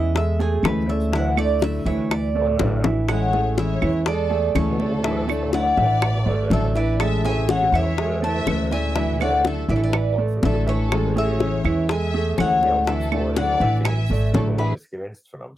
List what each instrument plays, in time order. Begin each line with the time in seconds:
Already playing: upright bass E2, grand piano E3 E4 E5, nylon-string guitar G#3 C#4 E4, cuban tres D#5
0.14 grand piano G#3 G#4 A4, cuban tres E5, muted nylon-string guitar stroke, high bongo
0.39 grand piano A3 G#4 A4, cuban tres G#4, high bongo
0.63 upright bass D2, nylon-string guitar E3 G#3 C#4 E4, cuban tres B4, high bongo, low bongo, claves
0.88 nylon-string guitar G#3 C#4 E4, grand piano A3 A4 D5, cuban tres E5, high bongo
1.12 nylon-string guitar D3 F#3 A3 D4 E4, grand piano E3 E4 E5, cuban tres F#5, high bongo
1.36 grand piano A3 A4 D5, nylon-string guitar A3 D4 E4, cuban tres D5, high bongo, claves
1.60 nylon-string guitar D3 F#3 A3 D4 E4, cuban tres E5, high bongo
1.85 upright bass D2, grand piano E3 E4 E5, nylon-string guitar A3 D4 E4, cuban tres C#5, high bongo
2.11 cuban tres D5, muted nylon-string guitar stroke, high bongo, claves
2.35 grand piano A3 A4 D5
2.59 upright bass A1, nylon-string guitar D3 F#3 A3 D4 E4, grand piano A3 A4 D5, high bongo
2.84 grand piano E3 E4 E5, nylon-string guitar A3 D4 E4, low bongo
3.09 nylon-string guitar E3 G#3 C#4 E4, grand piano G#3 G#4 A4, violin section C#5, cuban tres F#5, high bongo, claves
3.33 nylon-string guitar G#3 C#4 E4, grand piano A3 G#4 A4, high bongo
3.57 nylon-string guitar E3 G#3 C#4 E4, violin section C#5, cuban tres E5, high bongo
3.81 upright bass E2, grand piano E3 E4 E5, nylon-string guitar G#3 C#4 E4, high bongo, claves
4.06 grand piano G#3 G#4 A4, violin section A4, cuban tres D5, muted nylon-string guitar stroke, high bongo
4.30 grand piano A3 G#4 A4
4.55 upright bass D2, nylon-string guitar E3 G#3 C#4 E4, violin section A4, cuban tres C#5, high bongo, low bongo, claves
4.79 nylon-string guitar G#3 C#4 E4, grand piano A3 A4 D5, high bongo
5.03 nylon-string guitar D3 F#3 A3 D4 E4, grand piano E3 E4 E5, high bongo
5.28 grand piano A3 A4 D5, nylon-string guitar A3 D4 E4, high bongo, claves
5.52 nylon-string guitar D3 F#3 A3 D4 E4, violin section D5, cuban tres F#5, high bongo
5.77 upright bass A1, grand piano E3 E4 E5, nylon-string guitar A3 E4, high bongo
6.02 muted nylon-string guitar stroke, high bongo, claves
6.26 upright bass G#1, grand piano A3 A4 D5
6.50 upright bass A1, nylon-string guitar D3 F#3 A3 D4 E4, grand piano A3 A4 D5, violin section A4, cuban tres E5, high bongo, low bongo
6.75 grand piano E3 E4 E5, nylon-string guitar A3 D4 E4, violin section B4, cuban tres D5, high bongo
6.99 nylon-string guitar E3 G#3 C#4 E4, grand piano G#3 G#4 A4, violin section E5, cuban tres A5, high bongo, claves
7.23 nylon-string guitar G#3 C#4 E4, grand piano A3 G#4 A4, violin section E5, cuban tres G#5, high bongo
7.48 nylon-string guitar E3 G#3 C#4 E4, violin section C#5, cuban tres F#5, high bongo
7.72 upright bass E2, grand piano E3 E4 E5, nylon-string guitar G#3 C#4 E4, cuban tres E5, high bongo, claves
7.77 violin section C#5
7.97 grand piano G#3 G#4 A4, muted nylon-string guitar stroke, high bongo
8.22 grand piano A3 E4 A4, violin section E5, cuban tres A5
8.45 upright bass D2, nylon-string guitar E3 G#3 C#4 E4, high bongo, low bongo, claves
8.71 nylon-string guitar G#3 C#4 E4, grand piano A3 A4 D5, violin section E5, cuban tres G#5, high bongo
8.95 nylon-string guitar D3 F#3 A3 D4 E4, grand piano E3 E4 E5, high bongo
9.20 grand piano A3 A4 D5, nylon-string guitar A3 D4 E4, violin section D5, cuban tres F#5, high bongo, claves
9.44 nylon-string guitar D3 F#3 A3 D4 E4, violin section A4, cuban tres E5, high bongo
9.68 upright bass A1, grand piano E3 E4 E5, nylon-string guitar A3 D4 E4, violin section B4, cuban tres D5, high bongo
9.76 violin section A4, cuban tres C#5
9.84 violin section B4, cuban tres D5
9.93 muted nylon-string guitar stroke, high bongo, claves
10.18 grand piano A3 A4 D5
10.42 upright bass A1, nylon-string guitar D3 F#3 A3 D4 E4, grand piano A3 A4 D5, violin section A4, cuban tres E5, high bongo, low bongo
10.66 grand piano E3 E4 E5, nylon-string guitar A3 D4 E4, violin section A4, cuban tres C#5, high bongo
10.91 nylon-string guitar E3 G#3 C#4 E4, grand piano G#3 G#4 A4, high bongo, claves
11.16 nylon-string guitar G#3 C#4 E4, grand piano A3 G#4 A4, violin section C#5, cuban tres E5, high bongo
11.40 nylon-string guitar E3 G#3 C#4 E4, high bongo
11.64 upright bass E2, grand piano E3 E4 E5, nylon-string guitar G#3 C#4 E4, high bongo, claves
11.89 grand piano G#3 G#4 A4, violin section E5, cuban tres G#5, muted nylon-string guitar stroke, high bongo
12.14 grand piano A3 G#4 A4
12.38 upright bass D2, nylon-string guitar E3 G#3 C#4 E4, violin section C#5, cuban tres F#5, high bongo, low bongo, claves
12.62 nylon-string guitar G#3 C#4 E4, grand piano A3 A4 D5, high bongo
12.86 nylon-string guitar D3 F#3 A3 D4 E4, grand piano E3 E4 E5, violin section A4, cuban tres E5, high bongo
13.11 grand piano A3 A4 D5, nylon-string guitar A3 D4 E4, high bongo, claves
13.36 nylon-string guitar D3 F#3 A3 D4 E4, violin section D5, cuban tres F#5, high bongo
13.60 upright bass A1, grand piano E3 E4 E5, nylon-string guitar A3 D4 E4, high bongo
13.85 violin section E5, cuban tres G#5, muted nylon-string guitar stroke, high bongo, claves
14.10 upright bass G#1, grand piano A3 A4 D5
14.34 upright bass A1, nylon-string guitar D3 F#3 A3 D4 E4, grand piano A3 A4 D5, violin section A4, cuban tres C#5, high bongo, low bongo
14.58 grand piano E3 E4 E5, nylon-string guitar A3 D4 E4, violin section G#4, cuban tres B4, high bongo